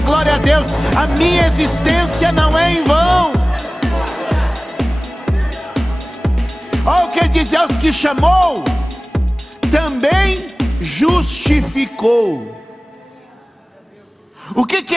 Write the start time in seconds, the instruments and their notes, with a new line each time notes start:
Already playing: wobble bass A1, string section C4 A4 E5 A5
0.09 closed hi-hat
0.20 wobble bass A1, open hi-hat
0.33 closed hi-hat
0.44 wobble bass A1, kick, closed hi-hat
0.57 closed hi-hat
0.68 open hi-hat
0.81 open hi-hat
0.92 wobble bass B1, kick, snare, closed hi-hat
1.06 closed hi-hat
1.16 open hi-hat
1.30 wobble bass A1, closed hi-hat
1.41 kick, closed hi-hat
1.54 closed hi-hat
1.65 open hi-hat
1.78 wobble bass A1, closed hi-hat
1.89 kick, snare, closed hi-hat
2.02 closed hi-hat
2.13 open hi-hat
2.26 wobble bass A1, closed hi-hat
2.37 kick, closed hi-hat
2.51 snare, closed hi-hat
2.62 open hi-hat
2.75 closed hi-hat
2.86 kick, snare, closed hi-hat
2.99 wobble bass B1, closed hi-hat
3.10 open hi-hat
3.23 open hi-hat
3.34 string section B3, kick, closed hi-hat
3.58 string section G#5, open hi-hat
3.63 string section G#4
3.72 closed hi-hat
3.83 kick, snare, closed hi-hat
3.96 closed hi-hat
4.07 open hi-hat
4.20 closed hi-hat
4.31 kick, closed hi-hat
4.44 closed hi-hat
4.55 open hi-hat
4.69 open hi-hat
4.79 kick, snare, closed hi-hat
4.93 closed hi-hat
5.04 open hi-hat
5.17 closed hi-hat
5.28 kick, closed hi-hat
5.41 closed hi-hat
5.52 open hi-hat
5.65 closed hi-hat
5.76 kick, snare, closed hi-hat
5.90 closed hi-hat
6.00 open hi-hat
6.14 closed hi-hat
6.25 kick, closed hi-hat
6.38 snare, closed hi-hat
6.49 open hi-hat
6.62 closed hi-hat
6.73 kick, snare, closed hi-hat
6.86 closed hi-hat
6.97 open hi-hat
7.11 open hi-hat
7.21 kick, closed hi-hat
7.46 open hi-hat
7.59 closed hi-hat
7.70 kick, snare, closed hi-hat
7.83 closed hi-hat
7.94 open hi-hat
8.07 closed hi-hat
8.18 kick, closed hi-hat
8.31 closed hi-hat
8.42 open hi-hat
8.56 open hi-hat
8.66 kick, snare, closed hi-hat
8.80 closed hi-hat
8.91 open hi-hat
9.04 closed hi-hat
9.15 kick, closed hi-hat
9.28 closed hi-hat
9.39 open hi-hat
9.52 closed hi-hat
9.63 kick, snare, closed hi-hat
9.76 closed hi-hat
9.87 open hi-hat
10.01 closed hi-hat
10.12 kick, closed hi-hat
10.25 snare, closed hi-hat
10.36 open hi-hat
10.49 closed hi-hat
10.60 kick, snare, closed hi-hat
10.73 closed hi-hat
10.84 open hi-hat
10.97 open hi-hat
11.08 wobble bass A1, string section C4, kick, snare
11.16 string section A4
11.24 string section E5
11.31 string section A5
11.46 wobble bass A1, kick, crash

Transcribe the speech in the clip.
glória a Deus. A minha existência não é em vão. Olha o que ele diz: aos que chamou, também justificou. O que, que